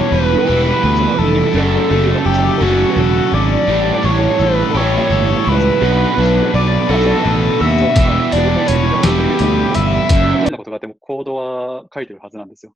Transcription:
Already playing: E2 B2 E3 G3 B3 D4 G4 C#5
0.11 E1 B4
0.46 E1 E2 B2 E3 G3 B3 E4 G4
0.83 D2 B4
1.18 F1 E4 A4
1.53 F#1 F#2 C#3 F#3 A3 C#4 F#4
1.90 F#1 A3
2.25 F#1 G4 A4
2.61 F#1 F#2 C#3 F#3 A3 C#4 F#4
2.96 E1 A4
3.31 G#1 C#4 D5
3.67 A1 A2 E3 G3 G4
4.03 A1 D4 C#5
4.39 A1 A4 B4
4.75 A1 E3 G3 E4 G4 C#5
4.79 A2
5.10 G1 A4
5.45 C#2 E4
5.49 B4
5.81 B1 B2 F#3 B3 D4 F#4
6.18 B1 D4
6.54 B1 B4 D5
6.89 B1 B2 F#3 B3 D4 F#4 A4
7.25 A1 B4
7.59 D#2 F#4 E5
7.95 E1 E2 B2 E3 G3, kick, closed hi-hat
7.99 B3 G4
8.32 E1 D4 D5, closed hi-hat
8.66 E1 B4 C#5, closed hi-hat
9.03 E1 E2 B2 E3 G3 B3 E4 G4, snare, closed hi-hat
9.39 D2 B4, closed hi-hat
9.74 G1 E4 E5, closed hi-hat
10.09 F#1 F#2 C#3 F#3 A3 C#4, kick, closed hi-hat
10.14 F#4
10.45 D5

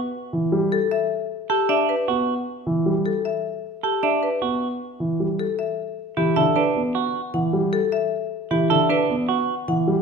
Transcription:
0.33 E3
0.52 G3
0.72 A4
0.91 E5
1.50 G4 A4
1.69 D4 E5
1.89 B4
2.08 B3 F#4
2.67 E3
2.86 G3
3.06 A4
3.25 E5
3.83 G4 A4
4.03 D4 E5
4.23 B4
4.42 B3 F#4
5.00 E3
5.20 G3
5.39 A4
5.59 E5
6.17 E3 E4 G4
6.36 D3 A4 E5
6.56 D4 B4
6.76 B3
6.95 F#4
7.34 E3 F#5
7.53 G3
7.73 A4
7.92 E5
8.51 E3 E4 G4
8.70 D3 A4 E5
8.89 D4 B4
9.10 B3
9.29 F#4
9.68 E3 F#5
9.88 G3

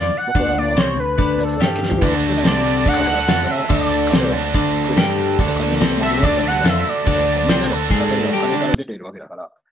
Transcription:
Already playing: F2 F3 F4 D5
0.12 muted picked electric bass stroke, muted clean electric guitar stroke
0.17 F#5
0.35 D2 D3 D4, kick, open hi-hat
0.58 D5
0.76 C2 C3 C4 C#5, snare, open hi-hat
0.96 D2 D3 B4
1.18 D2 D3 D4, kick, open hi-hat
1.43 A4
1.60 G2 G3 G4, snare, open hi-hat
1.83 snare
1.92 floor tom
2.02 D2 D3 D4 F#4 A4, kick, open hi-hat
2.43 C2 C3 C4, snare, open hi-hat
2.47 D5
2.65 D3 D4 F#4 A4
2.86 D2 D3 D4 F#5, kick, open hi-hat
3.06 D2 D3 F#5
3.28 F2 F3 F4, snare, open hi-hat
3.49 E5, muted picked electric bass stroke, muted clean electric guitar stroke
3.69 D2 D3 D4 F#4 A4 D5, kick, open hi-hat
4.12 C2 C3 C4, snare, open hi-hat
4.33 D2 D3 D4 F#4 A4
4.54 D2 D3 D4, kick, open hi-hat
4.97 G2 G3 G4, snare, open hi-hat
5.39 D2 D3 D4 F#4 A4, kick, open hi-hat
5.71 snare
5.80 C2 C3 C4, snare, open hi-hat
6.02 D3 D4 F#4 A4 E5
6.22 D2 D3 D4 D5, kick, open hi-hat
6.43 D2 D3
6.47 F#5
6.64 F2 F3 F4, snare, open hi-hat
6.68 E5
6.86 D5, muted clean electric guitar stroke
7.05 D2 D3 D4 F#4 A4, kick, open hi-hat
7.47 C2 C3 C4, snare, open hi-hat
7.69 D2 D3 D4 F#4 A4
7.90 G#2 G#3 G#4, kick, open hi-hat
8.33 G3 G4
8.52 D3 D4

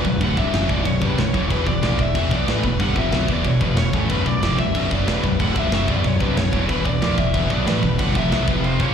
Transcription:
Already playing: B4
0.05 B0 B1 F#2, kick
0.21 D1 D2 A2 D3 F#5, kick, crash
0.37 C1 C2 G2 C3 E5, kick
0.53 F#1 F#2 C#3 F#3, snare, crash
0.69 B0 B1 F#2 B2 D5, kick
0.85 B0 B1 F#2 C#5, kick, crash
1.01 C1 C2 G2 C3 B4, kick
1.17 B0 B1 F#2 C#5, snare, crash
1.34 E1 E2 B2 E3, kick
1.50 E1 E2 B2 E3 B4, kick, crash
1.67 E1 E2 B2 D5, kick
1.82 A#1 A#2 F3 A#3, snare, crash
1.99 E1 E2 B2 E5, kick
2.15 E1 E2 B2 E3, kick, crash
2.31 B1 B2 F#3 B3 D5, kick
2.47 A1 A2 E3 A3 B4, snare, crash
2.64 E1 E2 B2, kick
2.79 G1 G2 D3 G3 F#5, kick, crash
2.96 F1 F2 C3 F3 E5, kick
3.12 B1 B2 F#3 B3, snare, crash
3.28 E1 E2 B2 E3 D5, kick
3.44 E1 E2 B2 C#5, kick, crash
3.60 F1 F2 C3 F3 B4, kick
3.76 E1 E2 B2 C#5, snare, crash
3.93 A1 A2 E3 A3, kick
4.10 B0 B1 F#2 B2 B4, kick, crash
4.26 B0 B1 F#2 D5, kick
4.42 F1 F2 C3 F3, snare, crash
4.58 B0 B1 F#2 E5, kick
4.75 B0 B1 F#2 B2, kick, crash
4.91 F#1 F#2 C#3 F#3 D5, kick
5.06 E1 E2 B2 E3 B4, snare, crash
5.23 B0 B1 F#2, kick
5.39 D1 D2 A2 D3 F#5, kick, crash
5.56 C1 C2 G2 C3 E5, kick
5.71 F#1 F#2 C#3 F#3 E5, snare, crash
5.88 B0 B1 F#2 B2 D5, kick
6.04 B0 B1 F#2 C#5, kick, crash
6.20 C1 C2 G2 C3 B4, kick
6.37 B0 B1 F#2 C#5, snare, crash
6.52 E1 E2 B2 E3, kick
6.68 E1 E2 B2 E3 B4, kick, crash
6.85 E1 E2 B2 D5, kick
7.01 A#1 A#2 F3 A#3, snare, crash
7.18 E1 E2 B2 E5, kick
7.34 E1 E2 B2 E3, kick, crash
7.49 B1 B2 F#3 B3 D5, kick
7.65 A1 A2 E3 A3 B4, snare, crash
7.83 E1 E2 B2, kick
7.98 G1 G2 D3 G3 F#5, kick, crash
8.14 F1 F2 C3 F3 E5, kick
8.32 B1 B2 F#3 B3, snare, crash
8.47 F1 F2 C3 F3 B4, kick
8.64 C5, crash
8.79 A#1 A#2 F3 A#3 C#5, kick

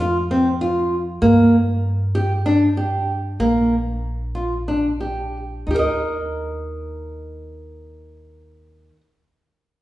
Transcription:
Already playing: F2
0.00 F4
0.31 C4
0.61 F4
1.22 G2 A#3
2.15 G4
2.46 D4
2.77 G4
3.40 A#1 A#3
4.35 F4
4.68 D4
5.00 G4
5.67 D#2 D#4
5.71 G4 A#4
5.79 D#5

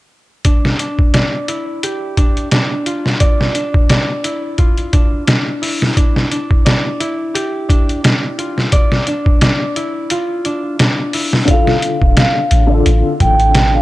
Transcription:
0.45 D4, kick, closed hi-hat
0.65 snare
0.79 D4, closed hi-hat
0.99 kick
1.14 D5, snare, closed hi-hat
1.48 E4, closed hi-hat
1.83 G4, closed hi-hat
2.17 D4, kick, closed hi-hat
2.37 closed hi-hat
2.51 D4, snare, closed hi-hat
2.86 F4, closed hi-hat
3.06 snare
3.20 D5, kick, closed hi-hat
3.41 snare
3.55 D4, closed hi-hat
3.74 kick
3.89 D5, snare, closed hi-hat
4.24 E4, closed hi-hat
4.58 F4, kick, closed hi-hat
4.78 closed hi-hat
4.93 D4, kick, closed hi-hat
5.27 D4, snare, closed hi-hat
5.62 E4, open hi-hat
5.82 snare
5.97 D4, kick, closed hi-hat
6.16 snare
6.31 D4, closed hi-hat
6.51 kick
6.65 D5, snare, closed hi-hat
7.00 E4, closed hi-hat
7.34 G4, closed hi-hat
7.69 D4, kick, closed hi-hat
7.89 closed hi-hat
8.04 D4, snare, closed hi-hat
8.38 F4, closed hi-hat
8.58 snare
8.72 D5, kick, closed hi-hat
8.92 snare
9.07 D4, closed hi-hat
9.26 kick
9.41 D5, snare, closed hi-hat
9.76 E4, closed hi-hat
10.10 F4, closed hi-hat
10.45 D4, closed hi-hat
10.79 D4, snare, closed hi-hat
11.13 E4, open hi-hat
11.33 snare
11.45 D3 D4, kick, closed hi-hat
11.50 F4 A4 F5
11.67 snare
11.82 closed hi-hat
12.02 D1, kick
12.17 F5, snare, closed hi-hat
12.51 A1, closed hi-hat
12.67 D3 D4
12.72 F4 A4
12.86 A1, closed hi-hat
13.20 A1 G5, kick, closed hi-hat
13.40 closed hi-hat
13.55 snare, closed hi-hat
13.75 F5

